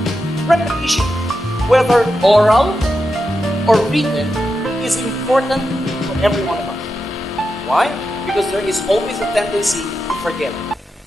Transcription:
Already playing: G2 D#3
0.05 G3 A#3 D#4 F4 G4, snare, closed hi-hat, tambourine
0.23 D#3
0.36 D#3 G3 A#3 D#4 F4 G4, closed hi-hat, tambourine
0.53 G2
0.66 A#1 G3 A#3 D#4 F4 G4 D#6, closed hi-hat, tambourine
0.98 F2 F3 A3 C4 F4 C6, kick, closed hi-hat, tambourine
1.29 A3 C4 F4 D6, closed hi-hat, tambourine
1.44 A2, tambourine
1.59 F3 A3 C4 F4 A5, kick, closed hi-hat
1.90 A3 C4 F4 G5, snare, closed hi-hat, tambourine
2.05 F3
2.19 F3 A3 C4 F4 A5, closed hi-hat, tambourine
2.35 A2
2.50 C2 A3 C4 F4 F5, closed hi-hat, tambourine
2.81 D#2 D#3 G3 A#3 D#4 F4 D#5, kick, closed hi-hat, tambourine
3.11 G3 A#3 D#4 F4, closed hi-hat, tambourine
3.15 F5
3.28 G2, tambourine
3.41 D#3 G3 A#3 D#4 F4 D5, closed hi-hat
3.72 G3 A#3 D#4 F4 C5, snare, closed hi-hat, tambourine
3.89 D#3
4.03 D#3 G3 A#3 D#4 F4 D5, closed hi-hat, tambourine
4.19 G2
4.33 A#1 G3 A#3 D#4 F4 A4, closed hi-hat, tambourine
4.65 C3 G3 C4 E4 C5
4.95 G3 C4 E4
5.25 C3 G3 C4 E4
5.57 G3 C4 E4, high tom
5.71 high tom
5.85 C3 G3 C4 E4, snare
6.01 snare
6.15 G3 C4 E4, floor tom
6.32 snare
6.46 F3 A3 C4 F4 F5
6.78 F3 A3 C4 F4
7.09 F3 A3 C4 F4
7.38 F3 A3 C4 F4 A5
7.68 F3 A3 C4 F4
7.99 F3 A3 C4 F4
8.29 D#3 A#3 D#4 F4 G5
8.60 D#3 A#3 D#4 F4
8.90 D#3 A#3 D#4 F4
9.21 D#3 A#3 D#4 F4 F5
9.51 D#3 A#3 D#4 F4
9.82 D#3 A#3 D#4 F4
10.10 F3 A3 C4 C6
10.14 F4
10.42 F3 A3 C4 F4

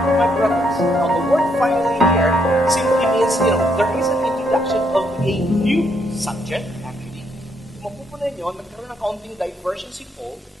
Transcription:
Already playing: F2 F5 A#5
0.03 C#4
0.07 C#5
0.22 A#5
0.36 C#5
0.40 C#4
0.50 F5
0.64 A#5
0.79 F3 C#5
0.94 F5
1.09 A#5
1.19 C#4
1.23 C#5
1.39 A#5
1.54 C#5
1.59 C#4
1.70 F5
1.85 A#5
2.00 F2 A#5
2.17 E5
2.33 A#5
2.45 C4
2.50 C5
2.67 A#5
2.85 C5
2.91 C4
3.03 E5
3.21 A#5
3.40 F2 C5
3.60 E5
3.80 A#5
3.94 C4
4.01 C5
4.23 A#5
4.46 C5
4.53 C4
4.70 E5
4.95 A#5
5.18 F1
5.29 C2
5.39 F3
5.50 G#3
5.61 C4
5.71 F4

